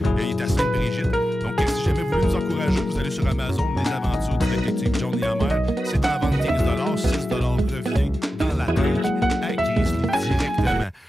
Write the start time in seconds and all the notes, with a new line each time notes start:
0.04 F#1 A#2 F#3 E4 G#4, kick, closed hi-hat
0.22 closed hi-hat
0.31 F#2, closed hi-hat
0.49 F#2, kick, closed hi-hat
0.58 F#1 B4, snare, clap, closed hi-hat
0.76 F#1, closed hi-hat
0.87 closed hi-hat
1.04 A#1, kick, closed hi-hat
1.13 A#4, closed hi-hat
1.32 closed hi-hat
1.41 F#1, closed hi-hat
1.58 F#1 G#4, kick, closed hi-hat
1.68 snare, clap, closed hi-hat
1.86 F#2, kick, closed hi-hat
1.96 closed hi-hat
2.12 E1 A#4, closed hi-hat
2.22 F#1 F#3 A#3 E4 G#4, kick, closed hi-hat
2.41 closed hi-hat
2.50 F#2, closed hi-hat
2.68 F#2, kick, closed hi-hat
2.77 F#1, snare, clap, closed hi-hat
2.95 F#1, closed hi-hat
3.04 closed hi-hat
3.22 F#1, kick, closed hi-hat
3.31 kick, closed hi-hat
3.49 F#2, closed hi-hat
3.58 A#5, kick, closed hi-hat
3.76 F#2 G#5, closed hi-hat
3.85 F#5, snare, clap, closed hi-hat
4.04 F#1, kick, closed hi-hat
4.13 G#1 D#5, closed hi-hat
4.31 A#1, closed hi-hat
4.40 B1 F#3 B3 D#4 F#4 A#4 B4 D#5, kick, closed hi-hat, crash
4.58 muted clean electric guitar stroke, closed hi-hat
4.68 G#3, closed hi-hat
4.86 A#1 A#3, kick, closed hi-hat
4.95 snare, clap, closed hi-hat
5.13 A#3, closed hi-hat
5.22 A#1 C#5, muted clean electric guitar stroke, closed hi-hat
5.40 A#1 G#3, kick, closed hi-hat
5.50 B1 D#5, muted clean electric guitar stroke, closed hi-hat
5.68 A#3, closed hi-hat
5.77 B3 F#4 A#4 B4 D#5, closed hi-hat
5.95 C#2, kick, closed hi-hat
6.04 F#5, snare, clap, closed hi-hat
6.22 D#2 C#4, kick, closed hi-hat
6.31 C#2 F#4 A#4 B4 D#5, muted clean electric guitar stroke, open hi-hat
6.39 D#5
6.48 D#2 D#4 E5, closed hi-hat
6.58 E2 F#3 E4 F#4 G#4, kick, closed hi-hat
6.77 muted clean electric guitar stroke, closed hi-hat
6.86 G#3, closed hi-hat
7.04 C#2 B3 E4 F#4 G#4 D#5, kick, closed hi-hat
7.13 snare, clap, closed hi-hat
7.31 B1 B3 E4 F#4 G#4 D#5, closed hi-hat
7.40 B1, muted clean electric guitar stroke, closed hi-hat
7.58 G#3, kick, closed hi-hat
7.68 muted clean electric guitar stroke, closed hi-hat
7.86 B3 E4 F#4 G#4 D#5, closed hi-hat
7.95 C#2 C#4, kick, closed hi-hat
8.14 closed hi-hat
8.23 snare, clap, closed hi-hat
8.40 D#4 E4 F#4 G#4 D#5, kick, closed hi-hat
8.49 D#2, muted clean electric guitar stroke, open hi-hat
8.68 E2 E4 F#4 G#4 D#5, closed hi-hat
8.76 F#2 F#3 A#3 E4 F#4 G4 G#4 A#4, kick, closed hi-hat
8.84 G#4
8.95 muted clean electric guitar stroke, closed hi-hat
9.04 G#3 F#5, closed hi-hat
9.22 D#2 A#3 F#5, kick, closed hi-hat
9.31 snare, clap, closed hi-hat
9.49 A#3, closed hi-hat
9.58 D#2 E5, muted clean electric guitar stroke, closed hi-hat
9.76 D#2 G#3, kick, closed hi-hat
9.86 E2, muted clean electric guitar stroke, closed hi-hat
10.04 A#3, closed hi-hat
10.09 G5
10.13 C#4 E4 F#4 G#4 A#4 G#5, closed hi-hat
10.31 F#2, kick, closed hi-hat
10.40 snare, clap, closed hi-hat
10.58 G#2 D#4, kick, closed hi-hat
10.67 E1 E4 F#4 G#4 A#4 F#5, muted clean electric guitar stroke, open hi-hat